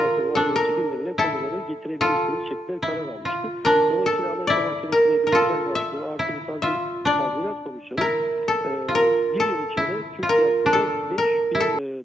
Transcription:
Already playing: F4 A#4
0.35 D4 A4
0.56 A#4
0.89 A4
1.18 E4 A4
2.01 F4 A4
2.82 E4
3.25 F4
3.65 D4 A#4
4.06 A4
4.47 E4 D5
4.92 A#4
5.27 A#4
5.32 F4 A4
5.75 E5
5.95 F5
6.19 E4
6.62 F4 E5
7.05 D4 D5
7.97 E4 A#4
8.48 A4
8.88 F4
8.95 A#4
9.40 A4
9.77 E4
9.95 F4
10.23 F4
10.29 A#4
10.66 D4
10.73 A4
11.18 A#4
11.55 E4
11.60 A4

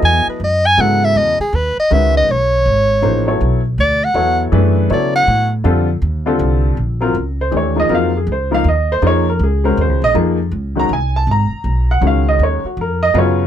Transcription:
Already playing: F#3 B3 E4 A4 D#5
0.02 E2 G#5
0.27 B4, muted upright bass stroke
0.40 F#2
0.44 D#5
0.66 G#5
0.78 G#2 C#3 F#3 B3 E4 A4 F#5
1.05 E5
1.15 E2 D#5
1.39 G#4, muted upright bass stroke
1.53 D#2 B4
1.78 D#5, muted upright bass stroke
1.90 C#2 D#3 G#3 C#4 F#4 B4 E5
2.17 D#5
2.28 B1 C#5
2.66 G#1
3.02 A1 F3 A#3 D#4 G#4 C5
3.27 F#3 B3 E4 A4 C#5
3.41 B1
3.78 D2 D5
4.05 F#5
4.14 E2 F#3 B3 E4 A4 C#5
4.52 F#2 E3 A3 D4 G#4 B4
4.90 C#3 F#3 B3 E4 A4 C#5 D5
5.16 F#5
5.27 A2
5.64 F2 D3 G3 C4 F4 A4
6.02 D#2
6.26 D3 G3 C4 F4 A4
6.39 C2
6.77 A#1
7.01 F#3 C4 F4 A#4
7.15 C#2
7.41 C5
7.51 D#2 E3 A3 D4 G4
7.57 C#5
7.76 F3 A#3 D#4 G#4 D#5
7.89 F2 F#3 C4 F4 A#4
7.95 F5
8.17 G#4
8.27 C#2
8.32 C5
8.51 F3 A#3 D#4 A#4 F5
8.64 D#2
8.68 D#5
8.92 C5
9.02 F2 F3 A#3 D#4 G#4
9.07 C#5
9.29 A#4
9.39 C#2
9.43 G#4
9.64 G#3 C#4 F#4 A#4 C5
9.77 D#2 C5
9.89 C#2
10.02 A#1 D#5
10.14 F2 F3 A#3 D#4 G#4
10.52 C#2
10.76 D#3 G#3 C#4 F#4 A#5
10.89 C2 G#5
11.16 A5
11.27 G#1
11.31 A#5
11.51 muted upright bass stroke
11.64 B1
11.91 F#5
12.01 C#2 D#3 G#3 C#4 F#4
12.07 F5
12.29 D#5
12.39 D#2
12.43 C#5
12.64 F#4, muted upright bass stroke
12.77 F2
12.81 A#4
13.03 D#5
13.14 F#2 C#3 F#3 B3 F4
13.18 C#5

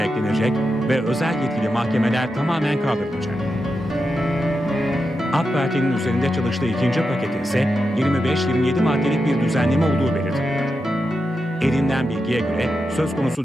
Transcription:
Already playing: D3 A3 B3 C#4 E4
0.04 D3 F#4
0.29 A2 A3
0.55 C#4
0.80 E3 C#4
1.06 D3 F#3 D4
1.33 E4
1.57 G#3 D4
1.83 A2 A3 C#4
2.10 B3
2.35 C#3 G#3 E4
2.62 G#4
2.87 G#4
3.12 G#2 F#3 B3
3.39 C#4
3.64 C#4
3.89 C#3 E3 D4
4.16 E4
4.42 D4
4.66 C#3 G#3 C#4
4.92 E3 B3
5.17 B2 F#3 E4
5.45 F#4
5.70 F#4
5.96 F#2 B3
6.21 C#4
6.48 C#4
6.72 B2 D4
6.99 E4
7.24 G#3 D4
7.49 G#2 C#4
7.76 B3
8.01 F#2 F#3 E4
8.27 F#4
8.53 F#4
8.77 C#3 E3 A3
9.04 C#4
9.30 C#4
9.56 F#2 D4
9.81 E4
10.07 D4
10.32 C#3 C#4
10.58 B3
10.83 A2 E3 E4
11.11 F#4
11.37 F#4
11.62 E2 A3
11.89 C#4
12.12 F#3 C#4
12.37 E2 G#3 D4
12.65 E4
12.90 F#3 D4
13.15 B2 E3 C#4

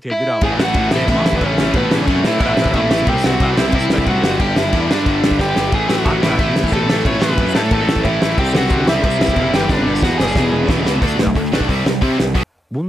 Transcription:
0.12 E4 E5
0.41 A1 A2 E3 A3 G#4, kick, crash
0.45 G#5
0.59 A1 F#4, snare
0.64 F#5
0.74 A1 A2 E3 A3, kick, crash
0.91 A1 E3 A3 E4 E5, snare
0.95 A2
1.08 A1 A2 E3 A3 E4 E5, kick, crash
1.25 A1, snare
1.33 B4, kick
1.41 A1 A2 E3 A3 C#4, kick, crash
1.46 C#5
1.57 A1 A2 E3 A3, snare
1.74 A1 A2 B3, kick, crash
1.78 E3 A3 B4
1.91 A1, snare
1.95 C#4 C#5
2.08 F#2 A2 E3 A3, kick, crash
2.24 A2 E3 A3 E4, snare
2.28 E5
2.40 A1 A2 E3 A3, kick, crash
2.57 A1, snare
2.66 kick
2.74 A1 A2 E3 A3 E4 E5, kick, crash
2.91 A1 A2 E3 A3, snare
3.07 C2 C3 G3 C4 G4 G5, kick, crash
3.24 C2 F#4 F#5, snare
3.40 C2 C3 G3 C4, kick, crash
3.57 C2 C3 G3 C4 E4 E5, snare
3.72 C2 C3 G3 C4 E4 E5, kick, crash
3.90 C2, snare
3.98 kick
4.07 C2 C3 G3 C4 F#4 F#5, kick, crash
4.22 G1 G2 D3 G3, snare
4.40 G1 G2 D3 G3 G4 G5, kick, crash
4.56 G1 E4 E5, snare
4.73 E2 G2 D3 G3, kick, crash
4.89 G2 D3 G3 D4 D5, snare
5.06 G1 G2 D3 G3, kick, crash
5.24 G1, snare
5.31 kick
5.39 G1 G2 D3 G3 G4 G5, kick, snare
5.56 G1 G2 D3 G3, snare
5.72 A1 A2 E3 A3 G#4 G#5, kick, crash
5.89 A1 F#4 F#5, snare
6.06 A1 A2 E3 A3, kick, crash
6.22 A1 A2 E3 A3 E4 E5, snare
6.39 A1 A2 E3 A3 E4 E5, kick, crash
6.56 A1, snare
6.64 kick
6.72 A1 A2 E3 A3 A4 A5, kick, crash
6.89 A1 A2 E3 A3, snare
7.05 A1 A2 E3 A3 C#5 C#6, kick, crash
7.22 A1 B4 B5, snare
7.37 F#2 A2 E3 A3, kick, crash
7.54 A2 E3 A3 A4 A5, snare
7.71 A1 A2 E3 A3 A4 A5, kick, crash
7.88 A1, snare
7.96 kick
8.05 A1 A2 E3 A3 E4 E5, kick, crash
8.22 A1 A2 E3 A3, snare
8.38 C2 C3 G3 C4 G4 G5, kick, crash
8.55 C2 F#4 F#5, snare
8.70 C2 C3 G3 C4, kick, crash
8.88 C2 C3 G3 C4 E4 E5, snare
9.04 C2 C3 G3 C4, kick, crash
9.20 C2 E4 E5, snare
9.28 kick
9.36 F#1 C3 G3 C4, kick, crash
9.53 G1 G2 D3 G3 G4 G5, snare
9.69 G1 G2 D3 G3 D4 D5, kick, snare
9.85 G1
10.02 E2 G2 D3 G3 F#4 F#5, kick, snare
10.18 F#1 G2 D3 G3 G#4 G#5, snare
10.35 E1 E2 B2 E3, kick, snare
10.52 E1
10.68 E1 E2 B2 E3, kick, snare
10.84 C#2 E2 B2 E3, snare
11.02 D2 D3 A3 D4, kick, open hi-hat
11.19 B1 D3 A3, snare
11.27 kick
11.36 D2 D3 A3, kick, open hi-hat
11.52 B1 D3 A3 D4, snare
11.61 kick
11.69 C2 C3 G3 C4, kick, open hi-hat
11.85 C2 C3 G3, snare
12.01 C3 G3 C4, kick, open hi-hat
12.18 C2 C3 G3, snare
12.35 B1 B2 F#3 B3, kick, open hi-hat

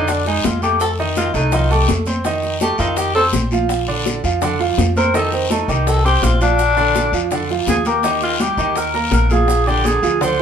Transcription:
Already playing: F2 D3 D4 D#4 D5
0.08 D4, high bongo, high conga, long guiro, maracas
0.26 G#3 D#4 G#4 G#5, high bongo, high conga, maracas
0.44 F2 F4, high bongo, low bongo, high conga, short guiro, maracas
0.62 A3 G4 A4 A5, high conga, short guiro, maracas
0.80 A4, high bongo, long guiro, maracas
0.99 D#3 D#4 D#5, high bongo, high conga, maracas
1.16 F4, high bongo, high conga, short guiro, maracas
1.34 C2 A3 D#4 A4 A5, high bongo, short guiro, maracas
1.52 D#3 D#4 F4 D#5, high bongo, high conga, low conga, long guiro, maracas
1.70 A3 G4 A4 A5, high bongo, high conga, low conga, maracas
1.88 F2, high bongo, low bongo, high conga, short guiro, maracas
2.06 C4 C5 C6, high conga, short guiro, maracas
2.24 D#3 D#4 D#5, high bongo, high conga, long guiro, maracas
2.43 high bongo, high conga, maracas
2.60 A3 G4 A4 A5, high bongo, high conga, short guiro, maracas
2.78 F2 D#3 D#4 F4 D#5, high bongo, high conga, short guiro, maracas
2.96 G4, high bongo, high conga, long guiro, maracas
3.15 C4 A4 C5 C6, high bongo, high conga, maracas
3.33 A#1, high bongo, low bongo, high conga, short guiro, maracas
3.51 F3 F4 F5, high conga, short guiro, maracas
3.69 high bongo, high conga, long guiro, maracas
3.88 D3 D4 D5, high bongo, high conga, maracas
4.06 high bongo, high conga, short guiro, maracas
4.24 F2 F3 F4 F5, high bongo, high conga, short guiro, maracas
4.42 D3 D4 D5, high bongo, high conga, low conga, long guiro, maracas
4.60 F3 F4 F5, high bongo, high conga, low conga, maracas
4.78 F2, high bongo, low bongo, high conga, short guiro, maracas
4.96 C4 A#4 C5 C6, high conga, short guiro, maracas
5.14 D#3 D#4 A4 D#5, high bongo, high conga, long guiro, maracas
5.32 C4, high bongo, high conga, maracas
5.50 A3 D#4 A4 A5, high bongo, high conga, short guiro, maracas
5.68 C2 D#3 D#4 G4 D#5, high bongo, high conga, short guiro, maracas
5.87 A4, high bongo, high conga, long guiro, maracas
6.05 C4 G4 C5 C6, high bongo, high conga, maracas
6.22 A#1 F4, high bongo, low bongo, high conga, short guiro, maracas
6.41 F3 D4 F4 F5, high conga, short guiro, maracas
6.59 high bongo, high conga, long guiro, maracas
6.77 D3 D4 D5, high bongo, high conga, maracas
6.95 high bongo, high conga, short guiro, maracas
7.12 F2 F3 F4 F5, high bongo, high conga, short guiro, maracas
7.31 D3 D4 D5, high bongo, high conga, low conga, long guiro, maracas
7.50 F3 F4 F5, high bongo, high conga, maracas
7.67 D#2 G#4, high bongo, low bongo, high conga, short guiro, maracas
7.85 A#3 G4 A#4 A#5, high conga, short guiro, maracas
8.03 D#3 D#4 D#5, high bongo, high conga, long guiro, maracas
8.22 F4, high bongo, high conga, maracas
8.40 G3 G4 G5, high bongo, high conga, short guiro, maracas
8.57 D#2 D#3 D#4 D#5, high bongo, short guiro, maracas
8.75 A#4, high bongo, high conga, long guiro, maracas
8.94 A#3 A#4 A#5, high bongo, high conga, maracas
9.11 A#1 A#4, high bongo, low bongo, high conga, short guiro, maracas
9.30 F3 F4 G#4 F5, high conga, short guiro, maracas
9.48 high bongo, high conga, long guiro, maracas
9.66 D3 D4 G4 D5, high bongo, high conga, maracas
9.84 G#4, high bongo, high conga, short guiro, maracas
10.03 D2 F3 F4 F5, high bongo, high conga, short guiro, maracas
10.21 D3 D4 C5 D5, high bongo, high conga, low conga, long guiro, maracas

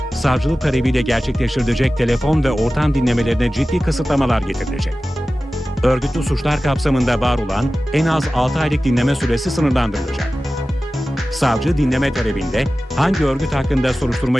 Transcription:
0.12 D#1 F#4, open hi-hat
0.24 D#1 D#4, closed hi-hat
0.36 D#5, kick, closed hi-hat
0.49 D#1 A#4, closed hi-hat
0.61 D#1 D#5, open hi-hat
0.74 D#1 A#4, closed hi-hat
0.86 F#4, kick, closed hi-hat
0.98 D#4, closed hi-hat
1.10 D#1 D#5, open hi-hat
1.23 D#1 A#4, closed hi-hat
1.35 D#5, kick, closed hi-hat
1.47 A#4, closed hi-hat
1.59 D#1 F#4, open hi-hat
1.72 D#1 D#4, closed hi-hat
1.84 D#5, kick, closed hi-hat
1.96 A#4, closed hi-hat
2.08 D#1 D#5, open hi-hat
2.21 D#1 A#4, closed hi-hat
2.33 F#4, kick, closed hi-hat
2.46 D#1 D#4, closed hi-hat
2.58 D#1 D#5, open hi-hat
2.70 D#1 A#4, closed hi-hat
2.82 D#5, kick, closed hi-hat
2.95 A#4, closed hi-hat
3.07 D#1 F#4, open hi-hat
3.19 D#1 D#4, closed hi-hat
3.31 D#5, kick, closed hi-hat
3.44 A#4, closed hi-hat
3.56 D#1 D#5, open hi-hat
3.69 D#1 A#4, closed hi-hat
3.81 F#4, kick, closed hi-hat
3.93 C#4, closed hi-hat
4.05 F#1 A4, open hi-hat
4.18 F#1 G#4, closed hi-hat
4.30 A4, kick, closed hi-hat
4.42 F#1 G#4, closed hi-hat
4.54 F#1 F#4, open hi-hat
4.67 F#1 C#4, closed hi-hat
4.79 A4, kick, closed hi-hat
4.92 G#4, closed hi-hat
5.03 F#1 A4, open hi-hat
5.16 F#1 G#4, closed hi-hat
5.28 F#4, kick, closed hi-hat
5.41 C#4, closed hi-hat
5.53 F#1 A4, open hi-hat
5.65 F#1 G#4, closed hi-hat
5.77 A4, kick, closed hi-hat
5.90 G#4, closed hi-hat
6.02 F#1 F#4, open hi-hat
6.15 F#1 C#4, closed hi-hat
6.26 A4, kick, closed hi-hat
6.39 F#1 G#4, closed hi-hat
6.51 F#1 A4, open hi-hat
6.64 F#1 G#4, closed hi-hat
6.76 F#4, kick, closed hi-hat
6.88 C#4, closed hi-hat
7.00 F#1 A4, open hi-hat
7.13 F#1 G#4, closed hi-hat
7.25 A4, kick, closed hi-hat
7.37 G#4, closed hi-hat
7.49 F#1 F#4, open hi-hat
7.62 F#1 C#4, closed hi-hat
7.74 B4, kick, closed hi-hat
7.87 G#4, closed hi-hat
7.99 C#2 E4, open hi-hat
8.11 C#2 C#4, closed hi-hat
8.23 B4, kick, clap, closed hi-hat
8.36 C#2 B4, closed hi-hat
8.48 C#2 B4, open hi-hat
8.60 C#2 G#4, closed hi-hat
8.72 E4, kick, closed hi-hat
8.85 C#4, closed hi-hat
8.97 C#2 B4, open hi-hat
9.10 C#2 B4, closed hi-hat
9.21 B4, kick, clap, closed hi-hat
9.34 G#4, closed hi-hat
9.46 C#2 E4, open hi-hat
9.59 C#2 C#4, closed hi-hat
9.71 B4, kick, closed hi-hat
9.83 B4, closed hi-hat
9.95 C#2 B4, clap, open hi-hat
10.08 C#2 G#4, closed hi-hat
10.20 E4, kick, clap, closed hi-hat
10.33 C#2 C#4, closed hi-hat
10.44 C#2 B4, open hi-hat
10.57 C#2 B4, closed hi-hat
10.69 B4, kick, closed hi-hat
10.82 G#4, closed hi-hat
10.94 C#2 E4, open hi-hat
11.06 C#2 C#4, closed hi-hat
11.18 B4, kick, clap, closed hi-hat
11.31 B4, closed hi-hat
11.43 C#2 B4, open hi-hat
11.55 C#2 G#4, closed hi-hat
11.67 F#4, kick, closed hi-hat
11.80 E4, closed hi-hat
11.92 E1 B4, open hi-hat
12.05 E1 B4, closed hi-hat
12.17 B4, kick, clap, closed hi-hat
12.29 E1 G#4, closed hi-hat
12.41 E1 F#4, open hi-hat
12.54 E1 E4, closed hi-hat
12.66 B4, kick, closed hi-hat
12.78 B4, closed hi-hat
12.90 E1 B4, open hi-hat
13.03 E1 G#4, closed hi-hat
13.15 F#4, kick, clap, closed hi-hat
13.28 E4, closed hi-hat
13.40 E1 B4, open hi-hat
13.52 E1 B4, closed hi-hat
13.64 B4, kick, closed hi-hat
13.77 G#4, closed hi-hat
13.89 E1 F#4, clap, open hi-hat
14.01 E1 E4, closed hi-hat
14.13 B4, kick, clap, closed hi-hat

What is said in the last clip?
savcılık talebiyle gerçekleştirilecek telefon ve ortam dinlemelerine ciddi kısıtlamalar getirilecek. Örgütlü suçlar kapsamında var olan en az 6 aylık dinleme süresi sınırlandırılacak. Savcı dinleme talebinde hangi örgüt hakkında soruşturma